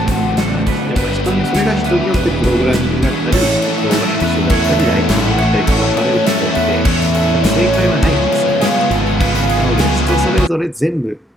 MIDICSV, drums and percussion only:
0, 0, Header, 1, 2, 480
1, 0, Start_track
1, 0, Tempo, 588813
1, 788, Time_signature, 4, 2, 24, 8
1, 8542, End_track
2, 0, Start_track
2, 0, Title_t, "Drums"
2, 63, Note_on_c, 9, 42, 65
2, 64, Note_on_c, 9, 36, 88
2, 145, Note_off_c, 9, 42, 0
2, 146, Note_off_c, 9, 36, 0
2, 303, Note_on_c, 9, 42, 83
2, 311, Note_on_c, 9, 38, 111
2, 384, Note_off_c, 9, 42, 0
2, 392, Note_off_c, 9, 38, 0
2, 543, Note_on_c, 9, 42, 61
2, 545, Note_on_c, 9, 36, 68
2, 625, Note_off_c, 9, 42, 0
2, 626, Note_off_c, 9, 36, 0
2, 783, Note_on_c, 9, 42, 85
2, 785, Note_on_c, 9, 36, 102
2, 865, Note_off_c, 9, 42, 0
2, 866, Note_off_c, 9, 36, 0
2, 1025, Note_on_c, 9, 42, 68
2, 1107, Note_off_c, 9, 42, 0
2, 1259, Note_on_c, 9, 42, 96
2, 1267, Note_on_c, 9, 38, 101
2, 1341, Note_off_c, 9, 42, 0
2, 1349, Note_off_c, 9, 38, 0
2, 1503, Note_on_c, 9, 42, 58
2, 1584, Note_off_c, 9, 42, 0
2, 1744, Note_on_c, 9, 42, 79
2, 1748, Note_on_c, 9, 36, 100
2, 1825, Note_off_c, 9, 42, 0
2, 1829, Note_off_c, 9, 36, 0
2, 1986, Note_on_c, 9, 42, 60
2, 1989, Note_on_c, 9, 36, 72
2, 2068, Note_off_c, 9, 42, 0
2, 2071, Note_off_c, 9, 36, 0
2, 2227, Note_on_c, 9, 42, 93
2, 2235, Note_on_c, 9, 38, 104
2, 2308, Note_off_c, 9, 42, 0
2, 2316, Note_off_c, 9, 38, 0
2, 2466, Note_on_c, 9, 42, 57
2, 2470, Note_on_c, 9, 36, 78
2, 2548, Note_off_c, 9, 42, 0
2, 2551, Note_off_c, 9, 36, 0
2, 2709, Note_on_c, 9, 49, 122
2, 2709, Note_on_c, 9, 57, 79
2, 2712, Note_on_c, 9, 36, 98
2, 2791, Note_off_c, 9, 49, 0
2, 2791, Note_off_c, 9, 57, 0
2, 2793, Note_off_c, 9, 36, 0
2, 2952, Note_on_c, 9, 57, 68
2, 2964, Note_on_c, 9, 54, 30
2, 3034, Note_off_c, 9, 57, 0
2, 3045, Note_off_c, 9, 54, 0
2, 3080, Note_on_c, 9, 54, 33
2, 3161, Note_off_c, 9, 54, 0
2, 3186, Note_on_c, 9, 57, 88
2, 3194, Note_on_c, 9, 38, 127
2, 3195, Note_on_c, 9, 54, 106
2, 3268, Note_off_c, 9, 57, 0
2, 3276, Note_off_c, 9, 38, 0
2, 3277, Note_off_c, 9, 54, 0
2, 3426, Note_on_c, 9, 57, 61
2, 3428, Note_on_c, 9, 54, 71
2, 3507, Note_off_c, 9, 57, 0
2, 3510, Note_off_c, 9, 54, 0
2, 3549, Note_on_c, 9, 54, 29
2, 3631, Note_off_c, 9, 54, 0
2, 3666, Note_on_c, 9, 57, 97
2, 3671, Note_on_c, 9, 36, 125
2, 3747, Note_off_c, 9, 57, 0
2, 3753, Note_off_c, 9, 36, 0
2, 3784, Note_on_c, 9, 54, 91
2, 3866, Note_off_c, 9, 54, 0
2, 3906, Note_on_c, 9, 54, 79
2, 3909, Note_on_c, 9, 57, 69
2, 3988, Note_off_c, 9, 54, 0
2, 3990, Note_off_c, 9, 57, 0
2, 4042, Note_on_c, 9, 54, 32
2, 4124, Note_off_c, 9, 54, 0
2, 4148, Note_on_c, 9, 57, 90
2, 4156, Note_on_c, 9, 38, 127
2, 4157, Note_on_c, 9, 54, 83
2, 4230, Note_off_c, 9, 57, 0
2, 4238, Note_off_c, 9, 38, 0
2, 4238, Note_off_c, 9, 54, 0
2, 4389, Note_on_c, 9, 57, 70
2, 4471, Note_off_c, 9, 57, 0
2, 4624, Note_on_c, 9, 57, 91
2, 4630, Note_on_c, 9, 36, 107
2, 4706, Note_off_c, 9, 57, 0
2, 4712, Note_off_c, 9, 36, 0
2, 4866, Note_on_c, 9, 57, 70
2, 4871, Note_on_c, 9, 54, 29
2, 4948, Note_off_c, 9, 57, 0
2, 4953, Note_off_c, 9, 54, 0
2, 4996, Note_on_c, 9, 54, 32
2, 5077, Note_off_c, 9, 54, 0
2, 5107, Note_on_c, 9, 57, 96
2, 5113, Note_on_c, 9, 54, 92
2, 5115, Note_on_c, 9, 38, 120
2, 5188, Note_off_c, 9, 57, 0
2, 5195, Note_off_c, 9, 54, 0
2, 5197, Note_off_c, 9, 38, 0
2, 5341, Note_on_c, 9, 57, 69
2, 5354, Note_on_c, 9, 54, 69
2, 5423, Note_off_c, 9, 57, 0
2, 5435, Note_off_c, 9, 54, 0
2, 5479, Note_on_c, 9, 54, 31
2, 5561, Note_off_c, 9, 54, 0
2, 5584, Note_on_c, 9, 57, 102
2, 5588, Note_on_c, 9, 36, 123
2, 5666, Note_off_c, 9, 57, 0
2, 5670, Note_off_c, 9, 36, 0
2, 5722, Note_on_c, 9, 54, 82
2, 5803, Note_off_c, 9, 54, 0
2, 5825, Note_on_c, 9, 57, 65
2, 5831, Note_on_c, 9, 54, 73
2, 5907, Note_off_c, 9, 57, 0
2, 5912, Note_off_c, 9, 54, 0
2, 5950, Note_on_c, 9, 54, 31
2, 6032, Note_off_c, 9, 54, 0
2, 6063, Note_on_c, 9, 54, 92
2, 6068, Note_on_c, 9, 57, 90
2, 6076, Note_on_c, 9, 38, 124
2, 6144, Note_off_c, 9, 54, 0
2, 6149, Note_off_c, 9, 57, 0
2, 6157, Note_off_c, 9, 38, 0
2, 6306, Note_on_c, 9, 57, 63
2, 6310, Note_on_c, 9, 54, 75
2, 6387, Note_off_c, 9, 57, 0
2, 6391, Note_off_c, 9, 54, 0
2, 6542, Note_on_c, 9, 57, 80
2, 6545, Note_on_c, 9, 36, 110
2, 6624, Note_off_c, 9, 57, 0
2, 6626, Note_off_c, 9, 36, 0
2, 6785, Note_on_c, 9, 57, 65
2, 6867, Note_off_c, 9, 57, 0
2, 6913, Note_on_c, 9, 54, 33
2, 6995, Note_off_c, 9, 54, 0
2, 7021, Note_on_c, 9, 54, 92
2, 7023, Note_on_c, 9, 57, 95
2, 7031, Note_on_c, 9, 38, 121
2, 7103, Note_off_c, 9, 54, 0
2, 7104, Note_off_c, 9, 57, 0
2, 7112, Note_off_c, 9, 38, 0
2, 7263, Note_on_c, 9, 54, 73
2, 7265, Note_on_c, 9, 57, 57
2, 7345, Note_off_c, 9, 54, 0
2, 7346, Note_off_c, 9, 57, 0
2, 7388, Note_on_c, 9, 54, 31
2, 7470, Note_off_c, 9, 54, 0
2, 7505, Note_on_c, 9, 36, 113
2, 7507, Note_on_c, 9, 57, 85
2, 7586, Note_off_c, 9, 36, 0
2, 7588, Note_off_c, 9, 57, 0
2, 7622, Note_on_c, 9, 54, 96
2, 7703, Note_off_c, 9, 54, 0
2, 7740, Note_on_c, 9, 57, 69
2, 7742, Note_on_c, 9, 54, 73
2, 7821, Note_off_c, 9, 57, 0
2, 7823, Note_off_c, 9, 54, 0
2, 7861, Note_on_c, 9, 54, 30
2, 7942, Note_off_c, 9, 54, 0
2, 7970, Note_on_c, 9, 54, 81
2, 7981, Note_on_c, 9, 57, 100
2, 7989, Note_on_c, 9, 38, 127
2, 8052, Note_off_c, 9, 54, 0
2, 8063, Note_off_c, 9, 57, 0
2, 8071, Note_off_c, 9, 38, 0
2, 8103, Note_on_c, 9, 54, 29
2, 8185, Note_off_c, 9, 54, 0
2, 8214, Note_on_c, 9, 54, 75
2, 8220, Note_on_c, 9, 57, 68
2, 8296, Note_off_c, 9, 54, 0
2, 8301, Note_off_c, 9, 57, 0
2, 8450, Note_on_c, 9, 54, 33
2, 8459, Note_on_c, 9, 57, 75
2, 8460, Note_on_c, 9, 36, 107
2, 8531, Note_off_c, 9, 54, 0
2, 8541, Note_off_c, 9, 57, 0
2, 8542, Note_off_c, 9, 36, 0
2, 8542, End_track
0, 0, End_of_file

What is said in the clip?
はい、やっぱ人にそれが人によってプログラミングだったり動画編集だったりライティングだったりって分かれると思うのでやっぱ正解はないんですよね。なので人それぞれ全部